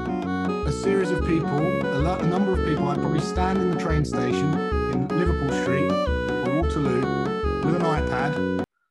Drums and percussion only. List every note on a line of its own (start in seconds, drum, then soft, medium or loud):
0.06 davul high medium
0.14 davul high soft
0.22 davul high medium
0.35 davul high soft
0.45 davul high medium
0.54 davul high soft
0.63 davul low medium
0.84 davul high medium
0.92 davul high soft
1.01 davul high medium
1.18 davul low medium
1.29 davul high soft
1.41 davul high soft
1.49 davul high soft
1.58 davul high medium
1.70 davul high soft
1.81 davul high medium
1.91 davul high soft
1.99 davul low medium
2.19 davul high medium
2.29 davul high soft
2.36 davul high medium
2.54 davul low medium
2.77 davul high medium
2.86 davul high soft
2.95 davul high medium
3.07 davul high soft
3.18 davul high medium
3.35 davul low medium
3.46 davul high soft
3.56 davul high medium
3.65 davul high soft
3.73 davul high medium
3.82 davul high soft
3.90 davul low medium
4.02 davul high soft
4.13 davul high soft
4.22 davul high soft
4.30 davul high medium
4.42 davul high soft
4.53 davul high medium
4.62 davul high soft
4.71 davul low medium
4.93 davul high medium
5.02 davul high soft
5.10 davul high medium
5.26 davul low loud
5.38 davul high soft
5.49 davul high medium
5.58 davul high soft
5.66 davul high medium
5.79 davul high soft
5.90 davul high medium
5.99 davul high soft
6.07 davul low medium
6.29 davul high medium
6.38 davul high soft
6.46 davul high medium
6.62 davul low loud
6.74 davul high soft
6.85 davul high medium
6.95 davul high soft
7.03 davul high medium
7.15 davul high soft
7.26 davul high medium
7.43 davul low medium
7.63 davul high medium
7.72 davul high soft
7.80 davul high medium
7.97 davul low medium
8.19 davul high medium
8.28 davul high soft
8.36 davul high medium
8.59 davul high medium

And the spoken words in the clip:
a series of people, a, a number of people. I'd probably stand in the train station in Liverpool Street or Waterloo with an iPad,